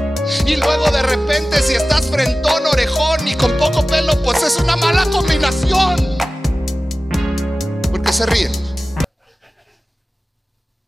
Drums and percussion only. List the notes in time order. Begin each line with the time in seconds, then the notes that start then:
0.17 closed hi-hat
0.40 kick, closed hi-hat
0.63 clap, closed hi-hat
0.86 kick, clap, closed hi-hat
1.10 closed hi-hat
1.33 open hi-hat
1.56 kick, closed hi-hat
1.80 closed hi-hat
1.91 kick
2.03 closed hi-hat
2.26 kick, closed hi-hat
2.49 clap, closed hi-hat
2.72 kick, closed hi-hat
2.96 closed hi-hat
3.19 closed hi-hat
3.42 kick, closed hi-hat
3.65 closed hi-hat
3.73 kick, closed hi-hat
3.81 closed hi-hat
3.89 closed hi-hat
4.12 kick, closed hi-hat
4.35 clap, closed hi-hat
4.58 kick, closed hi-hat
4.82 closed hi-hat
4.93 kick
5.05 closed hi-hat
5.13 closed hi-hat
5.20 closed hi-hat
5.28 kick, closed hi-hat
5.52 closed hi-hat
5.63 kick
5.75 closed hi-hat
5.98 kick, closed hi-hat
6.21 clap, closed hi-hat
6.44 kick, closed hi-hat
6.68 closed hi-hat
6.91 closed hi-hat
7.14 kick, closed hi-hat
7.38 closed hi-hat
7.61 closed hi-hat
7.84 kick, closed hi-hat
8.07 clap, closed hi-hat
8.30 kick, clap, closed hi-hat
8.54 closed hi-hat
8.77 open hi-hat
9.00 kick, closed hi-hat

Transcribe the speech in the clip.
Y luego de repente si estás frentón, orejón y con poco pelo, pues es una mala combinación. Porque se ríen.